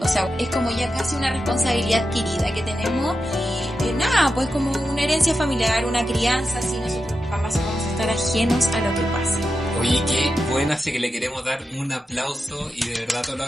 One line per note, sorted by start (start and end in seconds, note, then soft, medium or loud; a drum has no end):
0.02 0.71 E1 medium
0.02 1.90 E3 medium
0.02 3.75 G3 medium
0.02 1.92 A3 medium
0.02 1.92 C4 medium
0.02 1.92 G4 medium
0.02 0.49 A4 medium
0.02 3.76 E5 medium
0.02 0.53 F#5 medium
0.02 7.50 A5 medium
0.02 1.90 C6 medium
0.02 kick loud
0.02 closed hi-hat medium
0.52 1.42 G4 medium
0.52 1.49 E5 medium
0.52 closed hi-hat medium
0.75 1.41 E1 medium
0.99 cross-stick loud
0.99 closed hi-hat medium
1.45 2.35 E1 medium
1.45 2.82 E3 soft
1.45 2.83 A3 soft
1.45 2.83 D4 soft
1.45 1.90 F#4 medium
1.45 1.94 D5 medium
1.45 closed hi-hat medium
1.91 2.84 E3 soft
1.91 2.86 A3 soft
1.91 2.86 C4 medium
1.91 2.86 G4 medium
1.91 2.83 G4 medium
1.91 2.82 E5 medium
1.91 7.51 B5 medium
1.91 closed hi-hat medium
2.39 3.29 E1 medium
2.39 kick medium
2.39 closed hi-hat medium
2.84 3.80 E3 medium
2.84 3.81 A3 medium
2.84 3.81 C4 medium
2.84 3.30 E4 medium
2.84 3.81 G4 medium
2.84 3.29 C5 medium
2.84 cross-stick medium
2.84 closed hi-hat medium
3.31 3.76 A1 medium
3.31 4.70 F#4 medium
3.31 4.69 D5 medium
3.31 closed hi-hat medium
3.78 4.46 B1 loud
3.78 5.67 B2 medium
3.78 5.16 F#3 medium
3.78 5.66 F#3 medium
3.78 5.17 A3 soft
3.78 5.66 A3 medium
3.78 5.17 D4 medium
3.78 7.51 F#4 medium
3.78 7.50 D5 medium
3.78 kick loud
3.78 closed hi-hat medium
3.82 5.67 D4 medium
3.82 5.69 F#4 medium
4.28 closed hi-hat medium
4.50 5.17 B1 medium
4.74 cross-stick medium
4.74 closed hi-hat medium
5.21 6.11 B1 medium
5.21 kick medium
5.21 closed hi-hat medium
5.66 6.61 F#3 medium
5.66 6.61 A3 medium
5.66 6.62 D4 medium
5.66 6.63 F#4 medium
5.66 kick medium
5.66 closed hi-hat medium
6.15 7.04 B1 medium
6.15 kick medium
6.15 cross-stick soft
6.15 closed hi-hat medium
6.61 7.55 F#3 medium
6.61 7.55 A3 medium
6.61 7.56 D4 medium
6.61 7.57 F#4 medium
6.61 snare soft
6.61 closed hi-hat medium
6.85 high tom medium
7.08 7.52 D2 medium
7.08 closed hi-hat medium
7.08 mid tom medium
7.32 floor tom medium
7.53 8.22 E1 medium
7.53 9.42 E2 medium
7.53 9.43 B2 medium
7.53 10.68 E3 medium
7.53 9.41 E3 medium
7.53 10.68 G3 medium
7.53 8.45 G3 loud
7.53 9.42 G3 medium
7.53 10.68 E5 medium
7.53 10.68 F#5 medium
7.53 10.68 B5 medium
7.53 kick loud
7.53 crash medium
7.53 ride medium
7.57 9.42 E4 loud
7.57 9.44 F#4 medium
8.03 9.86 B3 medium
8.03 ride medium
8.26 8.92 E1 loud
8.49 9.43 E4 loud
8.49 9.42 G4 medium
8.49 snare loud
8.49 ride medium
8.96 9.86 E1 medium
8.96 9.90 B4 medium
8.96 ride medium
9.42 9.89 E3 medium
9.42 9.90 G3 medium
9.42 10.68 D4 loud
9.42 9.89 E4 medium
9.42 9.88 F#4 medium
9.42 10.36 G4 medium
9.42 ride medium
9.89 10.68 E1 medium
9.89 10.68 E3 medium
9.89 10.68 G3 medium
9.89 10.68 E4 medium
9.89 10.68 F#4 medium
9.89 10.68 B4 medium
9.89 kick loud
9.89 ride medium
10.37 10.68 G4 medium
10.37 snare loud
10.37 ride medium